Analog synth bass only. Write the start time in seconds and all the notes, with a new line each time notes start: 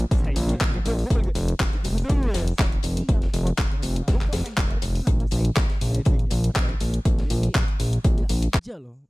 0.11 A#1
0.36 A#1
0.61 A#1
0.86 A#1
1.10 F1
1.35 F1
1.60 F1
1.85 F1
2.10 F1
2.34 F1
2.59 F1
2.84 F1
3.09 F1
3.33 F1
3.58 F1
3.83 F1
4.08 F1
4.33 F1
4.57 F1
4.82 F1
5.07 A#1
5.32 A#1
5.57 A#1
5.81 A#1
6.06 A#1
6.31 A#1
6.56 A#1
6.81 A#1
7.05 A#1
7.30 A#1
7.55 A#1
7.80 A#1
8.05 A#1
8.29 A#1
8.54 A#1